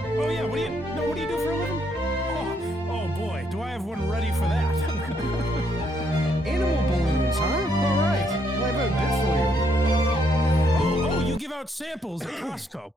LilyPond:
<<
  \new Staff \with { instrumentName = "Violin section" } { \time 2/4 \key f \major \tempo 4 = 96 a''8. a''16 f''16 g''16 bes''16 a''16 | bes''8 c'''16 bes''16 c'''8. g''16 | f''4. r8 | \key ees \major g''8. aes''16 bes''8 ees'''8 |
c'''8. bes''16 g''8 f''16 d''16 | ees''8. f''16 g''8 c'''8 | b''8. g''16 f''16 d''16 ees''16 f''16 | \key f \mixolydian g''8. a''16 bes''8 d'''8 |
g''8. a''16 c'''16 ees'''16 f'''8 | }
  \new Staff \with { instrumentName = "Violin section" } { \time 2/4 \key f \major <e'' c'''>4 <d'' a''>4 | <d'' bes''>4 <e'' bes''>4 | <f'' a''>4. r8 | \key ees \major <bes' g''>4 <bes' g''>4 |
<aes' d''>4 <g' ees''>4 | <g' ees''>4 <g' ees''>4 | <g' f''>4 <g' ees''>4 | \key f \mixolydian <a' f''>4 <bes' f''>4 |
<bes' ees''>4 <a' c''>4 | }
  \new Staff \with { instrumentName = "Viola section" } { \time 2/4 \key f \major c'4 d'4 | d'4 e'4 | a4. r8 | \key ees \major bes'2~ |
bes'2 | c''4 ees''4 | d''4 ees''4 | \key f \mixolydian c''2~ |
c''4 a'4 | }
  \new Staff \with { instrumentName = "Cello section" } { \time 2/4 \key f \major a'8. a'16 f'16 g'16 bes'16 a'16 | bes'8 c''16 bes'16 c''8. g'16 | f'4. r8 | \key ees \major ees,2 |
bes,4 ees4 | c2 | g,4 c,4~ | \key f \mixolydian c,4 d,4 |
ees,4 f,4 | }
  \new Staff \with { instrumentName = "Double bass section" } { \clef bass \time 2/4 \key f \major a,,4 f,,4 | g,,4 c,4 | f,4. r8 | \key ees \major ees,2 |
bes,,4 ees,4 | c,2 | g,,4 c,4~ | \key f \mixolydian c,4 d,4 |
ees,4 f,,4 | }
>>